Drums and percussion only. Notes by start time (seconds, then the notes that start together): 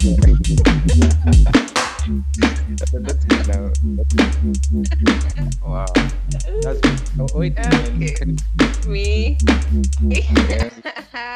0.00 open hi-hat
0.22 kick, closed hi-hat
0.44 open hi-hat
0.58 kick, closed hi-hat
0.66 snare
0.88 open hi-hat
1.02 snare, closed hi-hat
1.11 closed hi-hat
1.33 kick, open hi-hat
1.55 snare
1.68 closed hi-hat
1.77 clap, open hi-hat
1.99 closed hi-hat
2.34 closed hi-hat
2.43 snare
2.56 closed hi-hat
2.78 closed hi-hat
2.87 closed hi-hat
3.09 closed hi-hat
3.31 snare
3.44 closed hi-hat
3.53 closed hi-hat
3.75 closed hi-hat
4.11 closed hi-hat
4.19 snare
4.33 closed hi-hat
4.55 closed hi-hat
4.63 closed hi-hat
4.86 closed hi-hat
5.08 snare
5.21 closed hi-hat
5.30 closed hi-hat
5.52 closed hi-hat
5.87 closed hi-hat
5.96 snare
6.09 closed hi-hat
6.31 closed hi-hat
6.40 closed hi-hat
6.62 closed hi-hat
6.84 snare
6.97 closed hi-hat
7.06 closed hi-hat
7.28 closed hi-hat
7.63 closed hi-hat
7.72 snare
7.86 closed hi-hat
8.08 closed hi-hat
8.16 closed hi-hat
8.38 closed hi-hat
8.61 snare
8.74 closed hi-hat
8.83 closed hi-hat
9.05 closed hi-hat
9.40 closed hi-hat
9.49 snare
9.62 closed hi-hat
9.84 closed hi-hat
9.93 closed hi-hat
10.15 closed hi-hat
10.37 snare
10.50 closed hi-hat
10.59 closed hi-hat